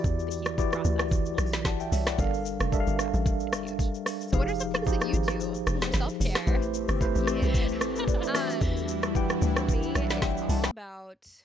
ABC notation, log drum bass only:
X:1
M:4/4
L:1/16
Q:"Swing 16ths" 1/4=112
K:Ephr
V:1 name="Log drum bass" clef=bass
E,,6 D,,4 B,,,4 C,,2 | G,,,3 F,,,2 G,,,2 A,,,3 G,,,2 z4 | F,,,6 _A,,,4 F,,,2 G,,, z F,,, z | A,,,3 G,,,2 A,,,2 C,,3 A,,,2 z4 |
E,,6 D,,4 B,,,4 C,,2 |]